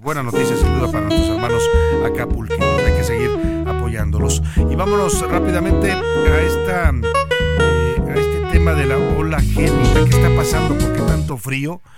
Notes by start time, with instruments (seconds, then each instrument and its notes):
0.32 grand piano D3 G3 C4 F4 A4, alto saxophone A#4
0.50 grand piano D#3 G#3 C#4 F#4 A#4
0.61 upright bass D#2, alto saxophone F#4
0.81 alto saxophone E4
0.93 alto saxophone D#4
1.10 alto saxophone E4
1.17 upright bass D#2
1.38 alto saxophone F#4
1.49 alto saxophone A#4
1.73 upright bass D#2
1.91 grand piano D#3 G#3 C#4 F#4 A#4
2.30 upright bass D#2
2.50 alto saxophone A#4
2.58 grand piano C#3 F#3 B3 E4 G#4, alto saxophone C#5
2.78 alto saxophone B4
2.86 upright bass D#2
3.08 alto saxophone A#4
3.19 alto saxophone G#4
3.36 alto saxophone E4
3.43 upright bass D#2
3.65 alto saxophone F#4
3.99 upright bass D#2
4.18 grand piano C#3 F#3 B3 E4 G#4
4.57 upright bass D#2, grand piano E3 A#3 D#4 G#4 B4
4.86 alto saxophone G#4
5.13 upright bass D#2, alto saxophone F#4
5.31 grand piano D#3 G#3 C#4 F#4 B4, alto saxophone E4
5.43 alto saxophone D#4
5.60 alto saxophone E4
5.69 upright bass D#2, grand piano D#3 G#3 C#4 F#4 B4
5.88 alto saxophone F#4
6.01 alto saxophone A#4
6.15 grand piano D#3 G#3 B3 C#4 F#4
6.26 upright bass D#2
6.84 upright bass D#2
7.03 alto saxophone A#4
7.14 alto saxophone C#5
7.31 alto saxophone B4
7.40 upright bass D#2
7.56 grand piano C#3 F#3 B3 E4 A#4, alto saxophone A#4
7.96 upright bass D#2, grand piano C#3 F#3 B3 E4 A#4
8.16 alto saxophone G#4
8.44 alto saxophone F#4
8.53 upright bass D#2, alto saxophone G#4
8.72 alto saxophone F#4
8.83 alto saxophone G#4
8.98 grand piano C#3 F#3 B3 E4 A#4
9.09 upright bass D#2
9.38 upright bass G#1, open hi-hat
9.56 grand piano D#3 G#3 C#4 F#4 B4
9.61 tenor saxophone G#3, alto saxophone E4
9.66 tenor saxophone A#3, alto saxophone F#4, closed hi-hat
9.76 upright bass A#1
9.83 upright bass F#1, snare, open hi-hat
9.94 upright bass B1, tenor saxophone D#4, alto saxophone A#4, open hi-hat
10.12 tenor saxophone B3, alto saxophone G#4, kick, ride
10.40 muted upright bass stroke, open hi-hat
10.51 upright bass G#1, tenor saxophone A#3, alto saxophone F#4, open hi-hat
10.69 tenor saxophone F#3, alto saxophone D#4
10.80 upright bass A1, closed hi-hat
10.97 grand piano E3 A#3 D#4 G#4 C#5, open hi-hat
11.07 upright bass D#2, open hi-hat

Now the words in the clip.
Buena noticia sin duda para nuestros hermanos acapulqueños. Hay que seguir apoyándolos. Y vámonos rápidamente a esta eh, a este tema de la ola gélida. ¿Qué está pasando? ¿Por qué tanto frío?